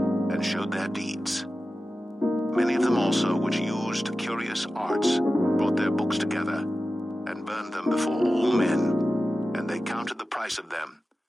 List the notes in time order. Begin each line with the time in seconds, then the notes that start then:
Already playing: G#2 F#3 A#3 C4 D#4
2.21 A#3 D#4
2.55 C4 F4
2.77 C4 F#4
2.88 A#2 F3 G#3
2.93 C4 C#4 D#4
4.90 D#4 G#4
5.03 C4 F4
5.25 G#3 C#4
5.35 G#2 F#3 A#3
5.41 C4 D#4
7.86 A#3 D#4
8.20 C4 F4
8.41 C4 F#4
8.53 A#2 F3 G#3
8.57 C4 C#4 D#4